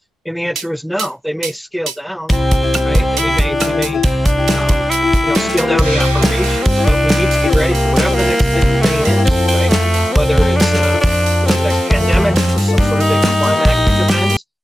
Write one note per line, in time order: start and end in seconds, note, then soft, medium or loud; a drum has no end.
0.56 closed hi-hat soft
0.99 closed hi-hat medium
1.43 closed hi-hat soft
1.86 closed hi-hat soft
2.29 4.01 C2 medium
2.29 2.62 C3 medium
2.29 2.62 G3 medium
2.29 2.62 C4 medium
2.29 3.20 C4 medium
2.29 2.62 E4 medium
2.29 2.61 G4 medium
2.29 kick medium
2.29 closed hi-hat medium
2.51 kick medium
2.51 closed hi-hat soft
2.62 2.73 C4 soft
2.62 2.73 E4 soft
2.62 2.73 G4 medium
2.74 2.95 C3 medium
2.74 2.94 G3 medium
2.74 2.94 C4 medium
2.74 2.95 E4 medium
2.74 2.96 G4 medium
2.74 cross-stick medium
2.74 closed hi-hat medium
2.95 3.28 G3 medium
2.95 3.28 C4 medium
2.95 3.27 E4 medium
2.95 3.26 G4 medium
2.95 kick medium
2.95 closed hi-hat medium
3.17 3.42 E4 medium
3.17 closed hi-hat medium
3.27 3.60 C4 soft
3.27 3.59 E4 soft
3.27 3.60 G4 soft
3.38 3.83 D4 medium
3.38 kick medium
3.38 closed hi-hat medium
3.60 3.71 C3 medium
3.60 3.71 G3 medium
3.60 3.72 C4 medium
3.60 3.71 E4 medium
3.60 3.70 G4 medium
3.60 cross-stick medium
3.60 closed hi-hat medium
3.71 3.81 C4 soft
3.71 3.82 E4 soft
3.71 3.82 G4 soft
3.81 3.93 G3 soft
3.81 3.93 C4 soft
3.81 3.93 E4 medium
3.81 3.91 G4 medium
3.81 closed hi-hat medium
3.93 4.04 C4 soft
3.93 4.04 E4 soft
3.93 4.04 G4 soft
4.03 5.75 C2 medium
4.03 4.37 C3 medium
4.03 4.37 G3 medium
4.03 4.27 C4 medium
4.03 4.37 C4 medium
4.03 4.37 E4 medium
4.03 4.36 G4 medium
4.03 kick medium
4.03 closed hi-hat medium
4.26 4.91 D4 medium
4.26 kick medium
4.26 closed hi-hat medium
4.37 4.48 C4 soft
4.37 4.48 E4 soft
4.37 4.48 G4 medium
4.48 4.70 C3 medium
4.48 4.67 G3 medium
4.48 4.68 C4 medium
4.48 4.69 E4 medium
4.48 4.69 G4 medium
4.48 snare medium
4.48 closed hi-hat medium
4.69 5.02 G3 medium
4.69 5.02 C4 medium
4.69 5.02 E4 medium
4.69 5.01 G4 medium
4.69 kick medium
4.69 closed hi-hat medium
4.90 5.34 E4 medium
4.90 closed hi-hat medium
5.02 5.25 C4 soft
5.02 5.25 E4 soft
5.02 5.24 G4 medium
5.13 kick medium
5.13 closed hi-hat medium
5.25 5.35 C4 soft
5.25 5.36 E4 soft
5.25 5.35 G4 soft
5.35 5.46 C3 medium
5.35 5.46 G3 medium
5.35 5.56 A3 medium
5.35 5.47 C4 medium
5.35 5.47 E4 medium
5.35 5.46 G4 medium
5.35 snare medium
5.35 closed hi-hat medium
5.47 5.57 C4 soft
5.47 5.58 E4 soft
5.47 5.57 G4 soft
5.47 snare soft
5.57 5.68 G3 medium
5.57 5.80 A#3 medium
5.57 5.68 C4 medium
5.57 5.68 E4 medium
5.57 5.66 G4 medium
5.57 closed hi-hat medium
5.68 5.78 C4 soft
5.68 5.78 E4 medium
5.68 5.79 G4 medium
5.78 6.53 C2 medium
5.78 6.21 C3 medium
5.78 6.21 G3 medium
5.78 6.00 C4 medium
5.78 6.23 C4 medium
5.78 6.22 E4 medium
5.78 6.22 G4 medium
5.78 kick medium
5.78 crash medium
6.00 6.10 C4 medium
6.00 open hi-hat soft
6.21 6.44 C3 medium
6.21 6.44 G3 medium
6.21 6.65 A#3 medium
6.21 6.44 C4 medium
6.21 6.45 E4 medium
6.21 6.45 G4 medium
6.21 snare loud
6.21 open hi-hat medium
6.44 6.77 G3 medium
6.44 6.78 C4 medium
6.44 6.78 E4 medium
6.44 6.76 G4 medium
6.44 open hi-hat soft
6.63 6.85 G2 medium
6.63 6.86 C4 medium
6.63 kick medium
6.63 open hi-hat medium
6.78 6.87 C4 soft
6.78 6.87 E4 soft
6.78 6.88 G4 medium
6.85 7.44 C2 medium
6.85 7.09 G3 soft
6.85 7.10 C4 medium
6.85 7.51 D4 loud
6.85 7.10 E4 medium
6.85 kick medium
6.85 open hi-hat soft
6.90 7.11 G4 medium
7.09 7.32 C3 medium
7.09 7.31 G3 medium
7.09 7.31 C4 medium
7.09 7.32 E4 medium
7.09 snare medium
7.09 open hi-hat medium
7.13 7.33 G4 medium
7.31 7.43 G3 soft
7.31 7.43 C4 soft
7.31 7.43 E4 soft
7.31 7.42 G4 soft
7.31 open hi-hat soft
7.43 7.54 C4 soft
7.43 7.54 E4 medium
7.43 7.54 G4 medium
7.50 8.28 C2 medium
7.50 7.96 G3 medium
7.50 7.74 C4 medium
7.50 kick medium
7.50 open hi-hat medium
7.55 7.96 C3 medium
7.55 7.98 C4 medium
7.55 7.98 E4 medium
7.55 7.98 G4 medium
7.72 7.96 A#3 medium
7.72 open hi-hat soft
7.94 8.08 C3 medium
7.94 8.08 G3 medium
7.94 8.16 C4 medium
7.94 snare medium
7.94 open hi-hat medium
7.98 8.08 C4 medium
7.98 8.07 E4 medium
7.98 8.06 G4 medium
8.07 8.19 C4 soft
8.07 8.19 E4 soft
8.07 8.18 G4 soft
8.15 8.82 A#3 medium
8.19 8.52 G3 medium
8.19 8.53 C4 medium
8.19 8.52 E4 medium
8.19 8.51 G4 medium
8.19 open hi-hat soft
8.39 8.59 C2 medium
8.39 kick medium
8.39 open hi-hat medium
8.52 8.62 C4 soft
8.52 8.63 E4 soft
8.52 8.63 G4 medium
8.61 9.00 C2 medium
8.61 8.73 G3 medium
8.61 8.74 C4 medium
8.61 8.74 E4 medium
8.61 8.73 G4 medium
8.61 kick medium
8.61 open hi-hat soft
8.74 8.85 C4 soft
8.74 8.85 E4 soft
8.74 8.85 G4 soft
8.81 9.06 A3 medium
8.81 snare medium
8.81 open hi-hat medium
8.85 9.07 C3 medium
8.85 9.05 G3 medium
8.85 9.06 C4 medium
8.85 9.07 E4 medium
8.85 9.07 G4 medium
9.05 9.25 G2 medium
9.05 9.17 G3 medium
9.05 9.24 A#3 medium
9.05 9.18 C4 medium
9.05 9.17 E4 medium
9.05 9.16 G4 medium
9.05 open hi-hat soft
9.17 9.28 C4 soft
9.17 9.28 E4 soft
9.17 9.28 G4 medium
9.25 10.03 F2 medium
9.25 9.47 C4 medium
9.25 kick medium
9.25 open hi-hat medium
9.29 9.71 F3 medium
9.29 9.72 C4 medium
9.29 9.72 F4 medium
9.29 9.73 A4 medium
9.48 9.70 C4 medium
9.48 open hi-hat soft
9.69 9.83 F3 medium
9.69 10.14 A3 medium
9.69 snare medium
9.69 open hi-hat medium
9.73 9.83 C4 medium
9.73 9.83 F4 medium
9.73 9.82 A4 medium
9.83 9.93 C4 soft
9.83 9.94 F4 soft
9.83 9.94 A4 soft
9.93 10.26 F3 medium
9.93 10.27 C4 medium
9.93 10.27 F4 medium
9.93 10.27 A4 medium
9.93 open hi-hat soft
10.13 10.34 C2 medium
10.13 10.58 C4 medium
10.13 kick medium
10.13 open hi-hat medium
10.28 10.39 C4 soft
10.28 10.38 F4 soft
10.28 10.38 A4 medium
10.38 10.93 F2 medium
10.38 10.49 F3 medium
10.38 10.49 C4 medium
10.38 10.49 F4 medium
10.38 10.48 A4 medium
10.38 kick medium
10.38 open hi-hat soft
10.49 10.59 C4 soft
10.49 10.59 F4 soft
10.49 10.59 A4 soft
10.56 10.80 F3 medium
10.56 11.00 D4 loud
10.56 open hi-hat medium
10.60 10.81 C4 medium
10.60 10.82 F4 medium
10.60 10.82 A4 medium
10.60 snare medium
10.73 snare soft
10.82 10.92 F3 medium
10.82 10.92 C4 soft
10.82 10.93 F4 soft
10.82 10.92 A4 medium
10.82 open hi-hat soft
10.93 11.04 C4 soft
10.93 11.04 F4 soft
10.93 11.03 A4 medium
11.01 11.78 F2 medium
11.01 11.47 F3 medium
11.01 11.47 D4 medium
11.01 kick loud
11.01 open hi-hat medium
11.06 11.47 C4 medium
11.06 11.47 F4 medium
11.06 11.48 A4 medium
11.26 open hi-hat soft
11.46 11.69 F3 medium
11.46 11.89 C4 medium
11.46 11.69 C4 medium
11.46 11.69 F4 medium
11.46 11.69 A4 medium
11.46 snare loud
11.46 open hi-hat medium
11.70 12.02 F3 medium
11.70 12.02 C4 medium
11.70 12.01 F4 medium
11.70 12.01 A4 medium
11.70 open hi-hat soft
11.90 12.09 F2 medium
11.90 12.36 A3 medium
11.90 kick loud
11.90 open hi-hat medium
12.02 12.13 C4 soft
12.02 12.12 F4 soft
12.02 12.12 A4 medium
12.13 12.32 E2 medium
12.13 12.34 F3 medium
12.13 12.34 C4 medium
12.13 12.34 F4 medium
12.13 12.35 A4 medium
12.13 kick medium
12.13 open hi-hat soft
12.33 12.53 F2 medium
12.33 12.56 F3 medium
12.33 12.55 C4 medium
12.33 12.56 C4 medium
12.33 12.56 F4 medium
12.33 snare loud
12.33 open hi-hat medium
12.37 12.57 A4 medium
12.47 snare soft
12.56 12.75 G2 medium
12.56 12.67 F3 medium
12.56 12.67 C4 medium
12.56 12.67 F4 medium
12.56 12.67 A4 medium
12.56 open hi-hat soft
12.68 12.78 C4 soft
12.68 12.79 F4 medium
12.68 12.78 A4 soft
12.78 13.52 G2 medium
12.78 13.20 G2 medium
12.78 13.20 D#3 medium
12.78 13.22 G3 medium
12.78 13.21 A#3 medium
12.78 13.03 D4 medium
12.78 13.21 D#4 medium
12.78 13.22 G4 medium
12.78 kick medium
12.78 open hi-hat medium
13.00 13.65 D#4 medium
13.00 open hi-hat soft
13.21 13.32 G2 medium
13.21 13.32 D#3 medium
13.21 13.32 G3 medium
13.21 13.32 A#3 medium
13.21 13.32 D#4 medium
13.21 13.32 G4 medium
13.21 snare loud
13.21 open hi-hat medium
13.33 13.42 G3 soft
13.33 13.43 A#3 soft
13.33 13.43 D#4 soft
13.33 13.43 G4 soft
13.43 13.75 G3 medium
13.43 13.76 A#3 medium
13.43 13.76 D#4 medium
13.43 13.75 G4 medium
13.43 open hi-hat soft
13.65 13.83 A#1 medium
13.65 14.11 D#4 medium
13.65 kick medium
13.65 open hi-hat medium
13.77 13.85 G3 soft
13.77 13.86 A#3 soft
13.77 13.86 D#4 soft
13.77 13.86 G4 medium
13.86 14.37 G2 medium
13.86 13.97 G3 medium
13.86 13.97 A#3 medium
13.86 13.97 D#4 medium
13.86 13.98 G4 medium
13.86 kick medium
13.86 open hi-hat soft
13.99 14.10 G3 soft
13.99 14.09 A#3 soft
13.99 14.09 D#4 soft
13.99 14.08 G4 soft
14.08 14.30 G2 medium
14.08 14.30 D#3 medium
14.08 14.29 G3 medium
14.08 14.30 A#3 medium
14.08 14.31 D#4 medium
14.08 14.37 G4 medium
14.08 14.31 G4 medium
14.08 snare medium
14.08 open hi-hat medium
14.30 14.37 G3 soft
14.30 14.37 A#3 soft
14.30 14.37 D#4 medium
14.30 14.37 G4 soft
14.30 open hi-hat medium